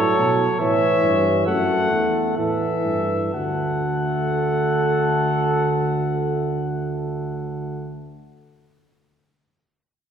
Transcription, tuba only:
Already playing: A2
0.19 B2
0.61 A2
1.04 G2
1.47 F#2
1.91 E2
2.38 A2
2.85 G2
3.34 D2

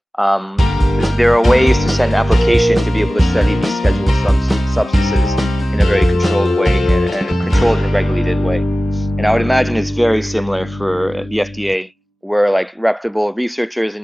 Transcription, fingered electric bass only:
0.58 G1
0.81 G1
1.45 D2
1.67 G1
2.32 A#1
2.54 A#1
3.19 F2
3.42 A#1
3.85 G2
4.07 C2
4.28 C2
4.93 G2
5.15 C2
5.80 F2
6.02 F2
6.67 C2
6.88 F2
7.31 F2
7.53 G1

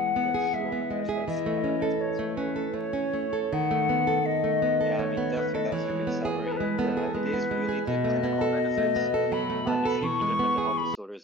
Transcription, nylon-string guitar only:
Already playing: E3 G#3 G#4
0.16 B3
0.34 G#4
0.53 G#3
0.72 B3
0.91 G#3
1.09 G#4
1.28 E3
1.46 A3
1.64 C#4
1.82 A4
2.19 A3
2.37 C#4
2.56 A4
2.74 A3
2.93 C#4
3.13 A3
3.33 A4
3.53 D#3
3.71 A3
3.89 B3
4.07 A4
4.44 A3
4.62 B3
4.81 A4
4.99 A3
5.17 B3
5.37 A3
5.55 A4
5.72 E3
5.90 G#3
6.07 B3
6.25 G#4
6.60 G#3
6.79 B3
6.97 G#4
7.15 G#3
7.33 B3
7.51 G#3
7.69 G#4
7.87 B2
8.04 A3
8.23 B3
8.41 A4
8.78 A3
8.96 B3
9.14 A4
9.32 F#3
9.50 A3
9.67 B3
9.85 A4
10.02 E3
10.22 G#3
10.39 B3
10.58 G#4

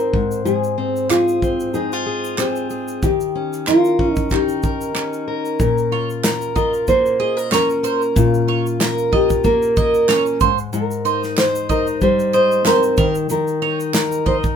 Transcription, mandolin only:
5.92 C#5
6.56 D#5
7.20 D#5
7.52 C#5
7.84 C5
8.48 C#5
9.13 D#5
9.77 D#5
10.09 C#5
10.41 C5
11.05 C5
11.69 D#5
12.33 D#5
12.66 C5
12.98 A#4
13.62 C#5
14.26 D#5

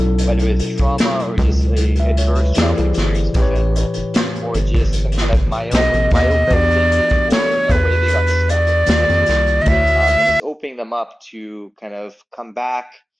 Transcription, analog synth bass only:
Already playing: B1
0.80 C#2
1.39 C#2
2.58 E2
2.79 C2
2.98 G1
3.36 A1
3.97 G1
4.55 G1
5.73 B1
5.94 A1
6.12 D#2
6.52 E2
7.12 E2
7.70 E2
8.88 D#2
9.10 F2
9.29 C2
9.67 D2
10.28 D2

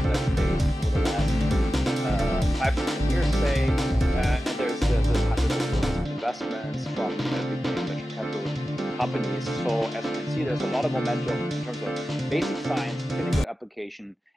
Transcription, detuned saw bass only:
0.27 A1
0.37 D1
0.50 D1
0.60 D1
1.18 A1
1.74 C2
2.09 A1
2.19 D1
2.32 D1
2.42 D1
3.00 A1
3.56 C2
3.91 A1
4.01 D1
4.13 D1
4.24 D1
4.81 A1
5.37 C2
5.72 A1
5.83 D1
5.95 D1
13.33 D1

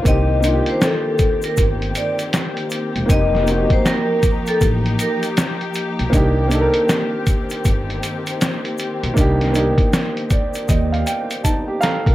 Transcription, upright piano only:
0.02 A#3 C4
0.07 D#4 G4
0.40 A#3 D4
0.45 D#4 F4
0.54 G4
3.06 A#3 C4
3.11 D#4 G4
3.44 A#3 C4
3.49 D#4 F#4
3.57 G4
6.10 A#3 D4
6.14 D#4 G4
6.48 A#3 D4
6.52 D#4 A4
6.61 A#4
9.14 A#3 D4
9.19 D#4 G4
9.52 A#3 D4
9.56 D#4 G4
10.31 D5
10.68 D#5
10.92 F5
11.06 G5
11.44 D#4 A5
11.68 G4
11.80 A4 F5 A#5
12.06 A#4

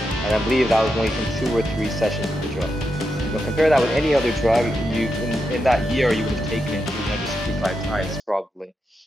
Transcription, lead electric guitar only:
1.09 D5
1.46 E5
1.85 D5
2.61 B4
4.16 D5
4.49 D5
4.55 E5
4.90 D5
5.68 D5
7.29 D5
7.59 D5
7.67 E5
8.06 D5

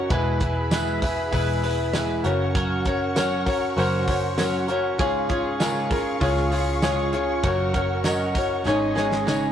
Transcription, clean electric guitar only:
Already playing: C#4 F#4 A#4
0.10 E3 G#3 B3 E4 B4
0.41 B3 E4 B4
0.71 E3 G#3 B3 E4 B4
1.02 B3 E4 B4
1.32 G#3 B3 E4 B4
1.63 B3 E4 B4
1.94 E3 G#3 B3 E4 B4
2.24 C#4 F#4 A#4
2.55 F#3 C#4 F#4 A#4
2.86 C#4 F#4 A#4
3.16 F#3 C#4 F#4 A#4
3.46 C#4 F#4 A#4
3.77 F#3 C#4 F#4 A#4
4.07 C#4 F#4 A#4
4.38 F#3 C#4 F#4 A#4
4.68 C#4 F#4 A#4
4.99 C#3 G#3 C#4 F4 G#4
5.29 C#4 F4 G#4
5.60 C#3 G#3 C#4 F4 G#4
5.90 C#4 F4 G#4
6.21 G#3 C#4 F4 G#4
6.51 C#4 F4 G#4
6.82 C#3 G#3 C#4 F4 G#4
7.12 C#4 F4 G#4
7.43 F#3 C#4 F#4 A#4
7.73 C#4 F#4 A#4
8.04 F#3 C#4 F#4 A#4
8.35 C#4 F#4 A#4
8.65 G#3 C#4 D#4 G#4
8.96 G#3 C#4 D#4 G#4
9.26 G#2 C#3 G#3 C#4 D#4 G#4

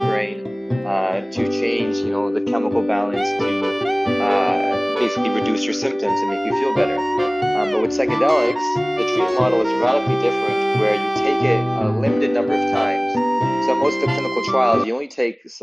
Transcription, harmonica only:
Already playing: G4
3.17 G5
3.40 A4 B4 D5
3.62 A4 B4 D5
3.85 G5
4.06 D5
4.29 A4 B4 D5
4.50 G5
4.73 D5
4.96 A4 B4 D5
5.18 G4
6.07 A#5
6.29 F5
6.52 A#5
6.76 C5 D5 F5
6.97 A#5
7.19 C5 D5 F5
7.42 F#5
8.10 A5 B5 D6
8.31 C6
8.55 A#5
8.77 F5
8.98 D5
9.20 F#4 A#4 C#5
9.42 C5
9.64 A#4
9.86 D4 E4 G4
10.08 G4
12.51 G5
12.75 D5 E5 G5
13.16 A#5
13.84 C6
14.08 F5 A5 C6
14.50 D6

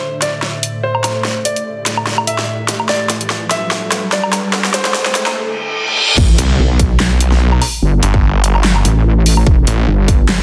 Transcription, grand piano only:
Already playing: C5
0.22 D5
0.83 C5
1.45 D5
2.27 E5
2.89 D5
3.51 E5
4.12 D5
4.74 C5

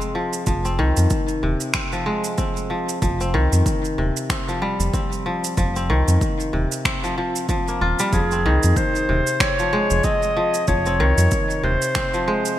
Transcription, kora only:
Already playing: C3 F3 G#3 C4
0.15 F3
0.47 F3
0.65 C4
0.79 D#3
1.43 C3
1.75 C4
1.93 F3
2.06 G#3
2.38 C4
2.70 F3
3.02 F3
3.21 C4
3.34 D#3
3.98 C3
4.30 C4
4.48 F3
4.62 G3
4.94 C4
5.26 F3
5.58 F3
5.76 C4
5.90 D#3
6.53 C3
6.85 C4
7.04 F3
7.18 F3
7.49 F3
7.68 A#3
7.81 F4
8.00 G3
8.14 F3
8.32 C4
8.46 D#3
9.09 C3
9.41 C4
9.59 F3
9.73 G#3
10.05 C4
10.37 F3
10.68 F3
10.86 C4
11.00 D#3
11.63 C3
11.95 C4
12.14 F3
12.28 G#3

